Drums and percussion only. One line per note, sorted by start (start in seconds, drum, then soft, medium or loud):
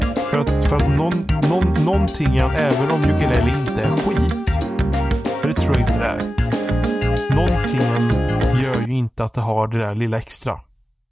0.02 kick medium
0.02 snare soft
0.02 closed hi-hat medium
0.16 snare loud
0.16 closed hi-hat medium
0.47 closed hi-hat medium
0.65 kick loud
0.65 snare soft
0.79 kick loud
0.79 closed hi-hat medium
1.11 closed hi-hat medium
1.29 kick loud
1.42 snare loud
1.42 closed hi-hat medium
1.75 snare soft
1.75 closed hi-hat medium
2.08 closed hi-hat loud
2.39 kick loud
2.39 closed hi-hat medium
2.57 snare soft
2.57 closed hi-hat medium
2.70 snare loud
2.70 closed hi-hat medium
2.89 snare soft
3.02 closed hi-hat medium
3.34 kick medium
3.34 closed hi-hat medium
3.53 snare soft
3.66 closed hi-hat medium
3.97 snare loud
3.97 closed hi-hat medium
4.29 closed hi-hat medium
4.47 kick loud
4.47 closed hi-hat medium
4.61 closed hi-hat loud
4.79 kick medium
4.93 snare soft
4.93 closed hi-hat medium
5.11 kick medium
5.11 snare soft
5.25 snare loud
5.25 closed hi-hat medium
5.57 closed hi-hat medium
5.75 kick loud
5.75 snare soft
5.88 kick medium
5.88 closed hi-hat medium
6.21 closed hi-hat medium
6.38 kick medium
6.38 snare soft
6.52 snare loud
6.52 closed hi-hat medium
6.84 snare soft
6.84 closed hi-hat medium
7.02 closed hi-hat medium
7.17 closed hi-hat medium
7.48 kick loud
7.48 closed hi-hat medium
7.66 snare soft
7.80 snare loud
7.80 closed hi-hat medium
7.99 snare soft
8.12 closed hi-hat medium
8.43 kick loud
8.43 closed hi-hat medium
8.62 snare soft
8.75 closed hi-hat medium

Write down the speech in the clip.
För att, för att någon, någon, någonting, även om ukulele inte är skit, för det tror jag inte det är. Någonting gör ju inte att det har det där lilla extra.